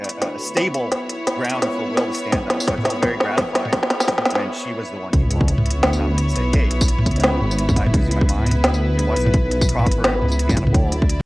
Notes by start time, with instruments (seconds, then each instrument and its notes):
Already playing: detuned saw bass C#2, string section B3 E4 C#5
0.04 closed hi-hat
0.09 closed hi-hat
0.21 detuned saw bass D2, snare, closed hi-hat
0.57 snare, closed hi-hat
0.74 detuned saw bass B1, closed hi-hat
0.92 snare, closed hi-hat
1.09 closed hi-hat
1.27 snare, closed hi-hat
1.45 detuned saw bass C#2, closed hi-hat
1.50 closed hi-hat
1.62 snare, closed hi-hat
1.80 detuned saw bass G#1
1.97 snare, closed hi-hat
2.15 closed hi-hat
2.32 detuned saw bass C#2, kick, snare, closed hi-hat
2.50 snare, closed hi-hat
2.60 tambourine
2.67 kick, snare, closed hi-hat
2.78 mid tom
2.85 snare, closed hi-hat
2.90 closed hi-hat
3.02 detuned saw bass D2, kick, snare, closed hi-hat
3.20 snare
3.37 kick, snare, closed hi-hat
3.55 detuned saw bass B1, snare, closed hi-hat
3.65 mid tom
3.73 kick, snare, closed hi-hat
3.83 snare
3.90 snare, closed hi-hat
4.00 snare, tambourine
4.08 kick, snare, closed hi-hat
4.18 snare, mid tom
4.25 snare, closed hi-hat
4.30 closed hi-hat
4.35 snare
5.13 detuned saw bass C#2, string section B3 E4 C#5, kick, closed hi-hat, sub drop
5.31 closed hi-hat
5.41 kick
5.48 closed hi-hat
5.58 mid tom
5.66 closed hi-hat
5.71 closed hi-hat
5.83 detuned saw bass D2, snare, closed hi-hat
5.93 tambourine
6.18 closed hi-hat
6.36 detuned saw bass B1, closed hi-hat
6.53 kick, closed hi-hat
6.71 closed hi-hat
6.81 kick, tambourine
6.88 closed hi-hat
6.98 mid tom
7.06 detuned saw bass C#2, kick, closed hi-hat
7.11 closed hi-hat
7.16 closed hi-hat
7.20 snare, closed hi-hat
7.24 closed hi-hat
7.41 detuned saw bass G#1, mid tom
7.51 tambourine
7.59 closed hi-hat
7.69 kick, mid tom, tambourine
7.76 kick, closed hi-hat
7.86 mid tom
7.94 detuned saw bass C#2, string section B4, kick, closed hi-hat
8.11 closed hi-hat
8.21 kick
8.29 closed hi-hat
8.39 mid tom
8.43 closed hi-hat, mid tom
8.47 mid tom
8.51 closed hi-hat, mid tom
8.64 detuned saw bass D2, snare, closed hi-hat
8.74 tambourine
8.99 closed hi-hat
9.16 detuned saw bass B1, closed hi-hat
9.27 mid tom
9.34 kick, closed hi-hat
9.51 closed hi-hat
9.61 kick, tambourine
9.69 closed hi-hat
9.79 mid tom
9.87 detuned saw bass G#1, kick, closed hi-hat
9.92 closed hi-hat
10.04 snare, closed hi-hat
10.22 detuned saw bass C#2, mid tom
10.32 tambourine
10.39 closed hi-hat
10.49 kick, mid tom, tambourine
10.57 kick, closed hi-hat
10.67 mid tom
10.74 detuned saw bass D2, string section F#3 E4 D5, kick, closed hi-hat
10.92 closed hi-hat
11.02 kick
11.09 closed hi-hat